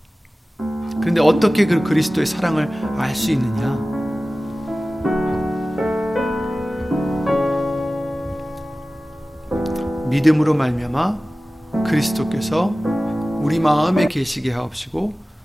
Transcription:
0.59 2.78 D2 soft
0.96 2.41 A2 soft
1.33 2.78 D3 soft
1.71 2.79 F#3 soft
2.45 2.81 A3 soft
2.82 5.01 C#2 soft
3.19 4.64 A2 soft
3.57 5.01 C#3 soft
3.93 5.01 C#4 soft
4.68 5.04 E4 soft
5.04 6.12 D3 soft
5.04 5.76 F#3 soft
5.04 5.79 A3 soft
5.04 5.81 F#4 medium
5.78 6.14 A3 soft
5.78 6.17 A4 medium
6.16 6.87 B3 soft
6.16 6.86 B4 medium
6.91 7.24 D3 soft
6.91 7.24 F#3 soft
6.91 7.25 A3 soft
7.26 8.35 C#3 soft
7.26 8.35 E3 soft
7.26 9.10 C#4 medium
7.26 9.09 C#5 medium
9.51 11.70 E3 soft
9.51 11.70 G3 soft
9.51 11.70 B3 soft
11.73 12.81 A2 soft
11.73 12.81 F#3 soft
11.73 12.81 A3 soft
12.84 13.92 A2 soft
12.84 13.92 E3 soft
12.84 13.93 C#4 soft
13.96 14.08 D3 soft
13.96 14.08 F#3 soft
13.96 14.08 A3 soft
13.96 14.08 D4 soft
13.96 14.08 D5 medium

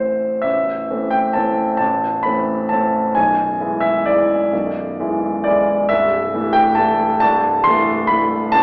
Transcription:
0.00 0.44 A1 soft
0.00 0.41 E3 soft
0.00 0.41 A3 soft
0.00 0.41 C4 soft
0.00 0.44 C5 soft
0.42 0.89 A0 soft
0.42 0.89 A1 soft
0.42 1.12 E5 medium
0.90 1.33 E3 soft
0.90 1.33 A3 soft
0.90 1.33 C4 soft
1.11 1.35 G5 medium
1.33 1.77 E3 soft
1.33 1.77 A3 soft
1.33 1.77 C4 soft
1.33 1.76 A5 medium
1.77 2.23 A0 soft
1.77 2.23 A1 soft
1.77 2.23 A5 medium
2.23 2.67 E3 soft
2.23 2.67 A3 soft
2.23 2.67 C4 soft
2.23 2.69 B5 medium
2.69 3.12 E3 soft
2.69 3.12 A3 soft
2.69 3.12 C4 soft
2.69 3.15 A5 medium
3.15 3.59 B0 soft
3.15 3.59 B1 soft
3.15 3.83 G#5 medium
3.60 4.02 E3 soft
3.60 4.02 G#3 soft
3.60 4.03 E4 soft
3.81 4.05 E5 medium
4.06 4.49 E3 soft
4.06 4.49 G#3 soft
4.06 4.49 E4 soft
4.06 5.42 D5 medium
4.53 4.97 B0 soft
4.53 4.97 B1 soft
5.00 5.41 E3 soft
5.00 5.42 G#3 soft
5.00 5.42 E4 soft
5.44 5.86 E3 soft
5.44 5.87 G#3 soft
5.44 5.87 E4 soft
5.44 5.89 D5 medium
5.89 6.32 C1 soft
5.89 6.32 C2 medium
5.89 6.54 E5 medium
6.34 6.73 E3 soft
6.34 6.73 A3 soft
6.34 6.73 E4 soft
6.53 6.76 G5 medium
6.75 7.17 E3 soft
6.75 7.17 A3 soft
6.75 7.18 E4 soft
6.75 7.19 A5 medium
7.20 7.64 C1 soft
7.20 7.64 C2 medium
7.20 7.64 A5 medium
7.64 8.06 E3 soft
7.64 8.06 A3 soft
7.64 8.06 E4 soft
7.64 8.09 C6 medium
8.07 8.49 E3 soft
8.07 8.49 A3 soft
8.07 8.49 E4 soft
8.07 8.52 B5 medium
8.52 8.63 A0 medium
8.52 8.63 A1 medium
8.52 8.63 A5 medium

